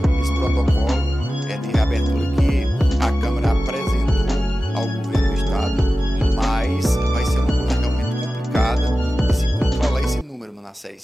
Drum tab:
HH |x---x-x-----x---x---------x---x-|x---x-x-----x---------xxxx--x---|x---x-x-----x---x---------x---x-|x---x-x-----x---------x-----x---|
CP |----------------x---------------|------------------------x-------|----------------x---------------|------------------------x-------|
SD |----------------o---------------|----------------------o-o---r---|----------------o---------------|------------------------o-------|
BD |o-----------o-------------------|o-----------o-o-----o-----------|o-----------o-------------------|o-----------o-------o-----------|

HH |x---x-x-----x---x---------x---x-|x---x-x-----x---------xxxx--x---|
CP |----------------x---------------|------------------------x-------|
SD |----------------o---------------|----------------------o-o---r---|
BD |o-----------o-------------------|o-----------o-o-----o-----------|